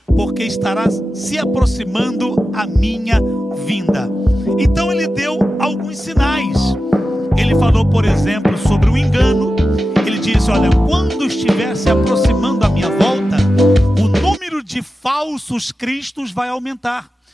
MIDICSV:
0, 0, Header, 1, 5, 480
1, 0, Start_track
1, 0, Key_signature, 1, "major"
1, 0, Tempo, 759494
1, 60, Time_signature, 4, 2, 24, 8
1, 9089, End_track
2, 0, Start_track
2, 0, Title_t, "FM electric piano"
2, 0, Program_c, 0, 5
2, 52, Note_on_c, 0, 55, 81
2, 57, Note_on_c, 0, 59, 75
2, 60, Note_on_c, 0, 62, 74
2, 66, Note_on_c, 0, 64, 74
2, 70, Note_on_c, 0, 71, 90
2, 173, Control_c, 0, 64, 127
2, 872, Note_off_c, 0, 55, 0
2, 874, Note_off_c, 0, 59, 0
2, 876, Note_off_c, 0, 62, 0
2, 879, Note_off_c, 0, 64, 0
2, 881, Note_off_c, 0, 71, 0
2, 896, Note_on_c, 0, 55, 74
2, 900, Note_on_c, 0, 59, 68
2, 905, Note_on_c, 0, 62, 71
2, 910, Note_on_c, 0, 64, 69
2, 915, Note_on_c, 0, 71, 78
2, 1948, Note_off_c, 0, 55, 0
2, 1950, Note_off_c, 0, 59, 0
2, 1952, Note_off_c, 0, 62, 0
2, 1955, Note_off_c, 0, 64, 0
2, 1957, Note_off_c, 0, 71, 0
2, 1971, Note_on_c, 0, 55, 84
2, 1976, Note_on_c, 0, 59, 75
2, 1981, Note_on_c, 0, 62, 76
2, 1985, Note_on_c, 0, 64, 76
2, 1989, Note_on_c, 0, 71, 87
2, 2791, Note_off_c, 0, 55, 0
2, 2794, Note_off_c, 0, 59, 0
2, 2796, Note_off_c, 0, 62, 0
2, 2798, Note_off_c, 0, 64, 0
2, 2800, Note_off_c, 0, 71, 0
2, 2818, Note_on_c, 0, 55, 76
2, 2822, Note_on_c, 0, 59, 69
2, 2827, Note_on_c, 0, 62, 66
2, 2831, Note_on_c, 0, 64, 68
2, 2836, Note_on_c, 0, 71, 83
2, 3642, Note_off_c, 0, 55, 0
2, 3644, Note_off_c, 0, 59, 0
2, 3647, Note_off_c, 0, 62, 0
2, 3649, Note_off_c, 0, 64, 0
2, 3651, Note_off_c, 0, 71, 0
2, 3667, Control_c, 0, 64, 0
2, 3773, Control_c, 0, 64, 127
2, 3890, Note_on_c, 0, 55, 83
2, 3895, Note_on_c, 0, 60, 78
2, 3900, Note_on_c, 0, 62, 76
2, 3904, Note_on_c, 0, 64, 75
2, 3910, Note_on_c, 0, 71, 90
2, 4711, Note_off_c, 0, 55, 0
2, 4713, Note_off_c, 0, 60, 0
2, 4716, Note_off_c, 0, 62, 0
2, 4718, Note_off_c, 0, 64, 0
2, 4720, Note_off_c, 0, 71, 0
2, 4737, Note_on_c, 0, 55, 77
2, 4742, Note_on_c, 0, 60, 67
2, 4746, Note_on_c, 0, 62, 72
2, 4751, Note_on_c, 0, 64, 70
2, 4756, Note_on_c, 0, 71, 83
2, 5788, Note_off_c, 0, 55, 0
2, 5791, Note_off_c, 0, 60, 0
2, 5793, Note_off_c, 0, 62, 0
2, 5795, Note_off_c, 0, 64, 0
2, 5798, Note_off_c, 0, 71, 0
2, 5808, Note_on_c, 0, 55, 85
2, 5813, Note_on_c, 0, 60, 76
2, 5818, Note_on_c, 0, 62, 78
2, 5824, Note_on_c, 0, 64, 78
2, 5828, Control_c, 0, 64, 0
2, 5828, Note_on_c, 0, 69, 95
2, 5928, Control_c, 0, 64, 127
2, 6630, Note_off_c, 0, 55, 0
2, 6632, Note_off_c, 0, 60, 0
2, 6635, Note_off_c, 0, 62, 0
2, 6638, Note_off_c, 0, 64, 0
2, 6639, Note_off_c, 0, 69, 0
2, 6656, Note_on_c, 0, 55, 75
2, 6660, Note_on_c, 0, 60, 71
2, 6665, Note_on_c, 0, 62, 72
2, 6671, Note_on_c, 0, 64, 69
2, 6675, Note_on_c, 0, 69, 89
2, 7472, Note_off_c, 0, 55, 0
2, 7474, Note_off_c, 0, 60, 0
2, 7477, Note_off_c, 0, 62, 0
2, 7480, Note_off_c, 0, 64, 0
2, 7482, Note_off_c, 0, 69, 0
2, 7493, Note_on_c, 0, 55, 92
2, 7494, Note_on_c, 0, 60, 88
2, 7496, Note_on_c, 0, 62, 86
2, 7498, Note_on_c, 0, 64, 88
2, 7500, Note_on_c, 0, 72, 105
2, 7709, Note_off_c, 0, 55, 0
2, 7710, Note_off_c, 0, 60, 0
2, 7711, Note_off_c, 0, 62, 0
2, 7712, Note_off_c, 0, 64, 0
2, 7713, Note_off_c, 0, 72, 0
2, 7730, Note_on_c, 0, 55, 82
2, 7735, Note_on_c, 0, 59, 75
2, 7740, Note_on_c, 0, 62, 76
2, 7744, Note_on_c, 0, 64, 76
2, 7747, Control_c, 0, 64, 0
2, 7750, Note_on_c, 0, 71, 95
2, 7846, Control_c, 0, 64, 127
2, 8550, Note_off_c, 0, 55, 0
2, 8553, Note_off_c, 0, 59, 0
2, 8556, Note_off_c, 0, 62, 0
2, 8557, Note_off_c, 0, 64, 0
2, 8560, Note_off_c, 0, 71, 0
2, 8574, Note_on_c, 0, 55, 74
2, 8577, Note_on_c, 0, 59, 72
2, 8581, Note_on_c, 0, 62, 72
2, 8586, Note_on_c, 0, 64, 70
2, 8591, Note_on_c, 0, 71, 85
2, 9089, Note_off_c, 0, 55, 0
2, 9089, Note_off_c, 0, 59, 0
2, 9089, Note_off_c, 0, 62, 0
2, 9089, Note_off_c, 0, 64, 0
2, 9089, Note_off_c, 0, 71, 0
2, 9089, End_track
3, 0, Start_track
3, 0, Title_t, "Tenor saxophone"
3, 0, Program_c, 1, 66
3, 8106, Note_on_c, 1, 55, 96
3, 8391, Note_off_c, 1, 55, 0
3, 9089, End_track
4, 0, Start_track
4, 0, Title_t, "Slap bass"
4, 0, Program_c, 2, 36
4, 4141, Note_on_c, 2, 36, 93
4, 4237, Note_off_c, 2, 36, 0
4, 4621, Note_on_c, 2, 31, 90
4, 5058, Note_off_c, 2, 31, 0
4, 5100, Note_on_c, 2, 31, 84
4, 5196, Note_off_c, 2, 31, 0
4, 5465, Note_on_c, 2, 31, 98
4, 5777, Note_off_c, 2, 31, 0
4, 6060, Note_on_c, 2, 38, 92
4, 6156, Note_off_c, 2, 38, 0
4, 6538, Note_on_c, 2, 33, 92
4, 6858, Note_off_c, 2, 33, 0
4, 6904, Note_on_c, 2, 38, 91
4, 6992, Note_off_c, 2, 38, 0
4, 7498, Note_on_c, 2, 38, 79
4, 7595, Note_off_c, 2, 38, 0
4, 7981, Note_on_c, 2, 31, 95
4, 8077, Note_off_c, 2, 31, 0
4, 8459, Note_on_c, 2, 43, 88
4, 8941, Note_off_c, 2, 43, 0
4, 8941, Note_on_c, 2, 38, 83
4, 9037, Note_off_c, 2, 38, 0
4, 9089, End_track
5, 0, Start_track
5, 0, Title_t, "Drums"
5, 56, Note_on_c, 9, 42, 85
5, 67, Note_on_c, 9, 36, 105
5, 120, Note_off_c, 9, 42, 0
5, 130, Note_off_c, 9, 36, 0
5, 303, Note_on_c, 9, 42, 76
5, 366, Note_off_c, 9, 42, 0
5, 422, Note_on_c, 9, 42, 61
5, 486, Note_off_c, 9, 42, 0
5, 541, Note_on_c, 9, 38, 112
5, 541, Note_on_c, 9, 42, 81
5, 604, Note_off_c, 9, 38, 0
5, 604, Note_off_c, 9, 42, 0
5, 779, Note_on_c, 9, 42, 81
5, 842, Note_off_c, 9, 42, 0
5, 904, Note_on_c, 9, 42, 66
5, 967, Note_off_c, 9, 42, 0
5, 1019, Note_on_c, 9, 42, 91
5, 1022, Note_on_c, 9, 36, 103
5, 1082, Note_off_c, 9, 42, 0
5, 1085, Note_off_c, 9, 36, 0
5, 1259, Note_on_c, 9, 38, 56
5, 1263, Note_on_c, 9, 42, 87
5, 1322, Note_off_c, 9, 38, 0
5, 1326, Note_off_c, 9, 42, 0
5, 1383, Note_on_c, 9, 42, 67
5, 1446, Note_off_c, 9, 42, 0
5, 1499, Note_on_c, 9, 42, 89
5, 1501, Note_on_c, 9, 38, 103
5, 1562, Note_off_c, 9, 42, 0
5, 1564, Note_off_c, 9, 38, 0
5, 1741, Note_on_c, 9, 42, 91
5, 1742, Note_on_c, 9, 36, 89
5, 1804, Note_off_c, 9, 42, 0
5, 1805, Note_off_c, 9, 36, 0
5, 1857, Note_on_c, 9, 42, 63
5, 1920, Note_off_c, 9, 42, 0
5, 1976, Note_on_c, 9, 42, 75
5, 1978, Note_on_c, 9, 36, 115
5, 2039, Note_off_c, 9, 42, 0
5, 2041, Note_off_c, 9, 36, 0
5, 2219, Note_on_c, 9, 42, 86
5, 2282, Note_off_c, 9, 42, 0
5, 2346, Note_on_c, 9, 42, 67
5, 2409, Note_off_c, 9, 42, 0
5, 2456, Note_on_c, 9, 38, 122
5, 2461, Note_on_c, 9, 42, 84
5, 2519, Note_off_c, 9, 38, 0
5, 2524, Note_off_c, 9, 42, 0
5, 2697, Note_on_c, 9, 36, 99
5, 2699, Note_on_c, 9, 42, 91
5, 2760, Note_off_c, 9, 36, 0
5, 2762, Note_off_c, 9, 42, 0
5, 2820, Note_on_c, 9, 42, 61
5, 2883, Note_off_c, 9, 42, 0
5, 2939, Note_on_c, 9, 36, 123
5, 2941, Note_on_c, 9, 42, 80
5, 3002, Note_off_c, 9, 36, 0
5, 3004, Note_off_c, 9, 42, 0
5, 3179, Note_on_c, 9, 42, 85
5, 3243, Note_off_c, 9, 42, 0
5, 3300, Note_on_c, 9, 42, 66
5, 3363, Note_off_c, 9, 42, 0
5, 3418, Note_on_c, 9, 42, 86
5, 3419, Note_on_c, 9, 38, 124
5, 3481, Note_off_c, 9, 42, 0
5, 3482, Note_off_c, 9, 38, 0
5, 3662, Note_on_c, 9, 42, 87
5, 3725, Note_off_c, 9, 42, 0
5, 3785, Note_on_c, 9, 42, 65
5, 3848, Note_off_c, 9, 42, 0
5, 3894, Note_on_c, 9, 42, 80
5, 3900, Note_on_c, 9, 36, 109
5, 3958, Note_off_c, 9, 42, 0
5, 3963, Note_off_c, 9, 36, 0
5, 4137, Note_on_c, 9, 42, 93
5, 4200, Note_off_c, 9, 42, 0
5, 4262, Note_on_c, 9, 42, 63
5, 4326, Note_off_c, 9, 42, 0
5, 4378, Note_on_c, 9, 38, 127
5, 4378, Note_on_c, 9, 42, 91
5, 4441, Note_off_c, 9, 38, 0
5, 4442, Note_off_c, 9, 42, 0
5, 4622, Note_on_c, 9, 42, 77
5, 4685, Note_off_c, 9, 42, 0
5, 4751, Note_on_c, 9, 42, 67
5, 4814, Note_off_c, 9, 42, 0
5, 4858, Note_on_c, 9, 42, 88
5, 4865, Note_on_c, 9, 36, 117
5, 4922, Note_off_c, 9, 42, 0
5, 4928, Note_off_c, 9, 36, 0
5, 5101, Note_on_c, 9, 42, 79
5, 5103, Note_on_c, 9, 38, 57
5, 5165, Note_off_c, 9, 42, 0
5, 5166, Note_off_c, 9, 38, 0
5, 5227, Note_on_c, 9, 42, 69
5, 5290, Note_off_c, 9, 42, 0
5, 5338, Note_on_c, 9, 42, 85
5, 5342, Note_on_c, 9, 38, 125
5, 5401, Note_off_c, 9, 42, 0
5, 5405, Note_off_c, 9, 38, 0
5, 5578, Note_on_c, 9, 36, 99
5, 5582, Note_on_c, 9, 42, 87
5, 5641, Note_off_c, 9, 36, 0
5, 5645, Note_off_c, 9, 42, 0
5, 5706, Note_on_c, 9, 42, 67
5, 5769, Note_off_c, 9, 42, 0
5, 5815, Note_on_c, 9, 42, 77
5, 5822, Note_on_c, 9, 36, 126
5, 5878, Note_off_c, 9, 42, 0
5, 5886, Note_off_c, 9, 36, 0
5, 6053, Note_on_c, 9, 42, 83
5, 6116, Note_off_c, 9, 42, 0
5, 6183, Note_on_c, 9, 42, 65
5, 6246, Note_off_c, 9, 42, 0
5, 6293, Note_on_c, 9, 42, 80
5, 6297, Note_on_c, 9, 38, 127
5, 6356, Note_off_c, 9, 42, 0
5, 6360, Note_off_c, 9, 38, 0
5, 6422, Note_on_c, 9, 42, 50
5, 6485, Note_off_c, 9, 42, 0
5, 6535, Note_on_c, 9, 42, 82
5, 6538, Note_on_c, 9, 36, 106
5, 6598, Note_off_c, 9, 42, 0
5, 6601, Note_off_c, 9, 36, 0
5, 6663, Note_on_c, 9, 42, 67
5, 6727, Note_off_c, 9, 42, 0
5, 6771, Note_on_c, 9, 42, 80
5, 6777, Note_on_c, 9, 36, 116
5, 6834, Note_off_c, 9, 42, 0
5, 6840, Note_off_c, 9, 36, 0
5, 7016, Note_on_c, 9, 42, 73
5, 7079, Note_off_c, 9, 42, 0
5, 7142, Note_on_c, 9, 42, 63
5, 7205, Note_off_c, 9, 42, 0
5, 7256, Note_on_c, 9, 42, 79
5, 7260, Note_on_c, 9, 38, 110
5, 7320, Note_off_c, 9, 42, 0
5, 7323, Note_off_c, 9, 38, 0
5, 7498, Note_on_c, 9, 42, 80
5, 7562, Note_off_c, 9, 42, 0
5, 7625, Note_on_c, 9, 42, 66
5, 7688, Note_off_c, 9, 42, 0
5, 7738, Note_on_c, 9, 42, 95
5, 7743, Note_on_c, 9, 36, 105
5, 7801, Note_off_c, 9, 42, 0
5, 7807, Note_off_c, 9, 36, 0
5, 7980, Note_on_c, 9, 42, 84
5, 8043, Note_off_c, 9, 42, 0
5, 8105, Note_on_c, 9, 42, 71
5, 8168, Note_off_c, 9, 42, 0
5, 8220, Note_on_c, 9, 38, 122
5, 8223, Note_on_c, 9, 42, 82
5, 8284, Note_off_c, 9, 38, 0
5, 8286, Note_off_c, 9, 42, 0
5, 8457, Note_on_c, 9, 42, 89
5, 8521, Note_off_c, 9, 42, 0
5, 8585, Note_on_c, 9, 42, 68
5, 8649, Note_off_c, 9, 42, 0
5, 8696, Note_on_c, 9, 42, 96
5, 8704, Note_on_c, 9, 36, 125
5, 8759, Note_off_c, 9, 42, 0
5, 8767, Note_off_c, 9, 36, 0
5, 8828, Note_on_c, 9, 42, 59
5, 8891, Note_off_c, 9, 42, 0
5, 8938, Note_on_c, 9, 38, 58
5, 8942, Note_on_c, 9, 42, 85
5, 9001, Note_off_c, 9, 38, 0
5, 9005, Note_off_c, 9, 42, 0
5, 9063, Note_on_c, 9, 42, 63
5, 9089, Note_off_c, 9, 42, 0
5, 9089, End_track
0, 0, End_of_file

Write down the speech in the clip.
porque estará se aproximando a minha vinda. Então ele deu alguns sinais. Ele falou, por exemplo, sobre o engano. Ele disse: Olha, quando estiver se aproximando a minha volta, o número de falsos cristos vai aumentar.